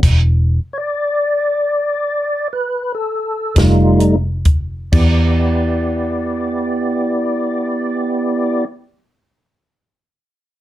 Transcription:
<<
  \new Staff \with { instrumentName = "Tonewheel organ" } { \time 12/8 \key e \minor \tempo 4. = 42 r4 <cis'' d''>2~ <cis'' d''>16 b'8 a'8. <g a ees' f'>8 r4 | <b e' g' d''>1. | }
  \new Staff \with { instrumentName = "Fingered electric bass" } { \clef bass \time 12/8 \key e \minor e,,4 r2. r8 f,,4. | e,1. | }
  \new DrumStaff \with { instrumentName = "Drums" } \drummode { \time 12/8 <cymc hh bd>4. r4. r4. <hh bd sn>8 hh8 <hh bd>8 | <cymc bd>4. r4. r4. r4. | }
>>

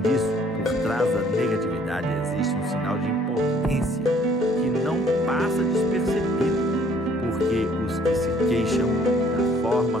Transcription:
<<
  \new Staff \with { instrumentName = "Kalimba" } { \time 3/4 \key e \minor \tempo 4 = 90 a'4 c''8 b'8 a'4~ | a'2 a'4 | b'8 a'8 g'8 b'8 g'8 a'8 | g'8 g'4. a'4 |
b'8 a'8 g'8 b'8 g'8 a'8 | }
  \new Staff \with { instrumentName = "Harp" } { \time 3/4 \key e \minor a,8 e8 c'8 e8 e'8 e8 | d8 b8 d8 b8 d8 a8 | e16 b16 e16 b16 e16 b16 e16 b16 e16 b16 e16 b16 | e16 e'16 c'16 e'16 c'16 e'16 c'16 e'16 c'16 e'16 c'16 e'16 |
e16 e'16 b16 e'16 b16 e'16 b16 e'16 b16 e'16 b16 e'16 | }
  \new Staff \with { instrumentName = "String section" } { \clef bass \time 3/4 \key e \minor << { c'2. | b2 fis4 | g2.~ | g2. |
a2. | } \\ { <a, e>2. | <d g>2 <d, a,>4 | <e, d>2. | <e, c>2. |
<b, e>2. | } >> }
>>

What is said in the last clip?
disso, por trás da negatividade existe um sinal de impotência que não passa despercebido, porque os que se queixam da forma